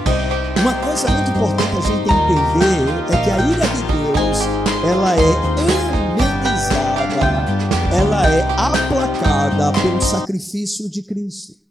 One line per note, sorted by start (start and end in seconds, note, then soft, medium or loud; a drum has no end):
0.06 0.95 C2 medium
0.06 2.07 C2 medium
0.06 0.32 C3 medium
0.06 2.07 C3 medium
0.06 0.32 G3 medium
0.06 1.32 G3 medium
0.06 2.09 C4 medium
0.06 1.32 C4 medium
0.06 0.31 D#4 medium
0.06 4.11 D#4 medium
0.06 0.31 D#4 medium
0.06 1.32 D#4 medium
0.06 2.09 G4 medium
0.06 0.30 G4 medium
0.06 1.32 C5 medium
0.06 0.28 C5 medium
0.06 1.32 D#5 medium
0.06 0.56 G5 medium
0.06 kick loud
0.06 crash loud
0.30 0.56 D#4 soft
0.30 0.82 G4 medium
0.30 0.57 G4 medium
0.30 0.56 C5 medium
0.30 closed hi-hat medium
0.44 closed hi-hat soft
0.56 1.08 C3 medium
0.56 1.09 G3 medium
0.56 1.10 D#4 medium
0.56 1.11 G4 medium
0.56 1.09 C5 medium
0.56 1.06 G5 medium
0.56 snare loud
0.56 clap loud
0.56 closed hi-hat medium
0.56 tambourine medium
0.82 1.07 F4 medium
0.82 closed hi-hat medium
0.95 snare soft
1.07 1.31 G2 medium
1.07 1.35 G3 medium
1.07 1.58 D#4 medium
1.07 1.35 D#4 medium
1.07 1.58 G5 medium
1.07 kick loud
1.07 closed hi-hat medium
1.11 1.35 G4 medium
1.11 1.33 C5 medium
1.34 2.01 G2 medium
1.34 2.10 G3 soft
1.34 2.11 C4 soft
1.34 2.10 D#4 soft
1.34 1.60 D#4 soft
1.34 1.60 G4 soft
1.34 1.60 C5 soft
1.34 2.11 C5 soft
1.34 2.10 D#5 medium
1.34 closed hi-hat medium
1.47 closed hi-hat soft
1.58 1.85 C3 medium
1.58 1.86 G3 medium
1.58 1.86 D#4 medium
1.58 1.84 F4 medium
1.58 1.86 G4 medium
1.58 1.84 C5 medium
1.58 2.08 C6 loud
1.58 snare loud
1.58 clap medium
1.58 closed hi-hat medium
1.58 tambourine medium
1.84 2.09 D#4 medium
1.84 2.12 G4 soft
1.84 2.11 C5 medium
1.84 kick medium
1.84 closed hi-hat medium
1.89 2.12 D#4 soft
2.09 2.99 D#2 loud
2.09 4.12 D#2 medium
2.09 2.37 D#3 medium
2.09 4.14 D#3 medium
2.09 4.12 D#3 medium
2.09 2.37 F3 medium
2.09 4.12 G3 medium
2.09 2.37 A#3 medium
2.09 2.36 D#4 medium
2.09 4.11 D#4 medium
2.09 4.12 F4 medium
2.09 6.17 F4 medium
2.09 4.14 G4 medium
2.09 4.14 A#4 medium
2.09 4.12 A#4 medium
2.09 4.12 D#5 medium
2.09 2.60 A#5 loud
2.09 kick loud
2.09 closed hi-hat medium
2.13 2.36 F4 medium
2.13 2.35 G4 medium
2.36 2.62 A#3 soft
2.36 2.62 F4 medium
2.36 2.62 G4 medium
2.36 2.87 G4 medium
2.36 closed hi-hat medium
2.49 closed hi-hat soft
2.60 3.13 D#3 medium
2.60 3.12 F3 medium
2.60 3.12 A#3 medium
2.60 3.14 F4 medium
2.60 3.14 G4 medium
2.60 3.09 G5 medium
2.60 snare loud
2.60 clap loud
2.60 closed hi-hat medium
2.60 tambourine medium
2.87 3.12 F4 medium
2.87 closed hi-hat medium
3.12 3.35 A#1 medium
3.12 3.38 F3 medium
3.12 3.39 A#3 medium
3.12 3.63 D#4 medium
3.12 3.39 F4 medium
3.12 3.37 G4 medium
3.12 3.30 F5 medium
3.12 kick loud
3.12 closed hi-hat loud
3.26 closed hi-hat soft
3.33 3.38 F5 medium
3.38 4.05 A#1 medium
3.38 3.64 A#3 soft
3.38 3.64 F4 soft
3.38 3.64 G4 medium
3.38 3.86 G5 medium
3.38 closed hi-hat medium
3.51 snare soft
3.51 closed hi-hat soft
3.63 3.90 D#3 medium
3.63 3.89 F3 medium
3.63 3.90 A#3 medium
3.63 3.89 F4 medium
3.63 3.90 F4 loud
3.63 3.88 G4 loud
3.63 snare loud
3.63 clap loud
3.63 closed hi-hat medium
3.63 tambourine medium
3.77 closed hi-hat soft
3.88 4.13 D#4 medium
3.88 4.16 F4 soft
3.88 4.15 G4 medium
3.88 kick medium
3.88 closed hi-hat medium
3.93 4.17 A#3 soft
4.02 closed hi-hat soft
4.14 5.04 G#1 loud
4.14 6.16 G#1 medium
4.14 6.17 G#2 medium
4.14 4.41 G#3 medium
4.14 6.18 G#3 medium
4.14 6.17 G#3 medium
4.14 6.18 C4 medium
4.14 4.40 D#4 medium
4.14 4.42 D#4 medium
4.14 6.17 D#4 medium
4.14 4.42 F4 medium
4.14 6.17 F4 medium
4.14 6.17 C5 medium
4.14 6.17 D#5 medium
4.14 4.67 G#5 loud
4.14 kick loud
4.14 closed hi-hat medium
4.19 4.42 C5 medium
4.40 4.67 F4 soft
4.40 4.91 G4 medium
4.40 4.67 C5 medium
4.40 closed hi-hat medium
4.46 4.66 D#4 soft
4.53 closed hi-hat soft
4.66 5.16 G#3 medium
4.66 5.17 D#4 medium
4.66 5.18 F4 medium
4.66 5.19 C5 medium
4.66 5.15 C6 loud
4.66 snare loud
4.66 clap loud
4.66 closed hi-hat medium
4.66 tambourine medium
4.92 5.17 F4 medium
4.92 closed hi-hat medium
5.05 snare soft
5.17 5.40 D#2 loud
5.17 5.43 G#3 medium
5.17 5.68 D#4 medium
5.17 5.43 D#4 medium
5.17 5.43 F4 medium
5.17 5.41 C5 medium
5.17 5.71 C6 loud
5.17 kick loud
5.17 closed hi-hat medium
5.42 6.10 D#2 medium
5.42 5.68 D#4 soft
5.42 5.69 F4 soft
5.42 5.68 C5 medium
5.42 closed hi-hat medium
5.57 snare soft
5.57 closed hi-hat soft
5.68 5.94 G#3 medium
5.68 5.95 D#4 medium
5.68 5.93 F4 medium
5.68 5.95 F4 medium
5.68 5.92 C5 medium
5.68 6.21 G#5 medium
5.68 snare loud
5.68 clap medium
5.68 closed hi-hat medium
5.68 tambourine medium
5.93 6.19 D#4 medium
5.93 6.19 D#4 soft
5.93 6.19 F4 soft
5.93 6.19 C5 medium
5.93 kick medium
5.93 closed hi-hat medium
6.18 8.20 G1 medium
6.18 7.08 G1 medium
6.18 6.44 G2 medium
6.18 8.20 G2 medium
6.18 6.45 D3 medium
6.18 8.20 G3 medium
6.18 6.45 G3 medium
6.18 8.20 B3 medium
6.18 6.45 B3 medium
6.18 8.22 B3 medium
6.18 8.20 D4 medium
6.18 6.45 D4 medium
6.18 8.22 D4 medium
6.18 6.45 G4 medium
6.18 10.26 G4 medium
6.18 6.44 G4 medium
6.18 8.20 B4 medium
6.18 8.20 D5 medium
6.18 6.44 G5 loud
6.18 kick loud
6.18 closed hi-hat medium
6.45 6.71 G3 soft
6.45 6.71 B3 soft
6.45 6.71 D4 medium
6.45 6.71 G4 medium
6.45 6.95 B4 medium
6.45 6.98 G5 loud
6.45 closed hi-hat medium
6.58 closed hi-hat soft
6.70 7.22 G2 medium
6.70 7.22 D3 medium
6.70 7.22 G3 medium
6.70 7.22 B3 medium
6.70 7.23 D4 medium
6.70 7.25 G4 medium
6.70 kick medium
6.70 snare loud
6.70 clap loud
6.70 closed hi-hat medium
6.70 tambourine medium
6.96 7.21 G4 medium
6.96 7.21 F5 medium
6.96 closed hi-hat medium
7.09 snare soft
7.21 7.44 D2 medium
7.21 7.47 G3 medium
7.21 7.48 B3 medium
7.21 7.49 D4 medium
7.21 7.71 F4 medium
7.21 7.95 G5 medium
7.21 kick loud
7.21 closed hi-hat medium
7.25 7.47 G4 medium
7.34 closed hi-hat soft
7.46 7.71 G2 medium
7.46 7.73 G4 medium
7.46 closed hi-hat medium
7.50 7.74 G3 soft
7.50 7.74 B3 soft
7.50 7.74 D4 soft
7.59 snare soft
7.59 closed hi-hat soft
7.71 7.96 F2 medium
7.71 7.99 G2 medium
7.71 7.99 D3 medium
7.71 7.99 G3 medium
7.71 7.98 G4 medium
7.71 snare loud
7.71 clap medium
7.71 closed hi-hat medium
7.71 tambourine medium
7.75 8.00 B3 medium
7.75 8.00 D4 medium
7.75 7.99 G4 medium
7.84 kick medium
7.84 closed hi-hat soft
7.97 8.21 D2 medium
7.97 8.23 F4 medium
7.97 8.25 G4 medium
7.97 kick medium
7.97 closed hi-hat medium
8.02 8.25 G3 medium
8.02 8.26 B3 soft
8.02 8.26 D4 medium
8.11 closed hi-hat soft
8.23 9.12 C2 loud
8.23 10.24 C2 medium
8.23 10.24 C3 medium
8.23 8.50 C3 medium
8.23 9.74 G3 medium
8.23 8.51 G3 medium
8.23 10.26 C4 medium
8.23 9.75 C4 soft
8.23 8.49 D#4 medium
8.23 10.26 D#4 medium
8.23 9.74 D#4 medium
8.23 9.74 C5 medium
8.23 9.74 D#5 medium
8.23 8.71 G5 medium
8.23 kick loud
8.23 closed hi-hat medium
8.27 8.51 C4 medium
8.27 8.50 D#4 medium
8.27 8.49 G4 medium
8.49 8.76 C4 soft
8.49 8.76 D#4 soft
8.49 9.00 G4 medium
8.49 8.75 G4 medium
8.49 closed hi-hat medium
8.62 closed hi-hat soft
8.74 9.26 C3 medium
8.74 9.26 G3 medium
8.74 9.26 C4 medium
8.74 9.28 D#4 medium
8.74 9.29 G4 medium
8.74 9.22 G5 medium
8.74 snare medium
8.74 clap loud
8.74 closed hi-hat medium
8.74 tambourine loud
8.99 9.25 F4 medium
8.99 closed hi-hat medium
9.14 snare soft
9.24 9.48 G2 loud
9.24 9.52 G3 medium
9.24 9.52 C4 medium
9.24 9.76 D#4 medium
9.24 9.74 G5 medium
9.24 kick loud
9.24 closed hi-hat medium
9.28 9.52 D#4 medium
9.28 9.49 G4 medium
9.51 10.18 G2 medium
9.51 9.76 C4 soft
9.51 9.77 D#4 soft
9.51 9.77 G4 medium
9.51 closed hi-hat medium
9.64 closed hi-hat soft
9.74 10.02 C3 medium
9.74 10.03 G3 medium
9.74 10.26 G3 medium
9.74 10.03 C4 medium
9.74 10.26 C4 soft
9.74 10.02 D#4 medium
9.74 10.26 D#4 soft
9.74 10.02 F4 medium
9.74 10.26 C5 soft
9.74 10.23 C6 loud
9.74 snare loud
9.74 clap loud
9.74 closed hi-hat medium
9.74 tambourine loud
9.78 10.00 G4 medium
9.78 10.26 D#5 medium
10.01 10.26 C4 soft
10.01 10.26 D#4 medium
10.01 10.26 G4 soft
10.01 kick medium
10.01 closed hi-hat medium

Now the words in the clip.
Uma coisa muito importante a gente entender é que a ira de Deus, ela é amenizada, ela é aplacada pelo sacrifício de Cristo.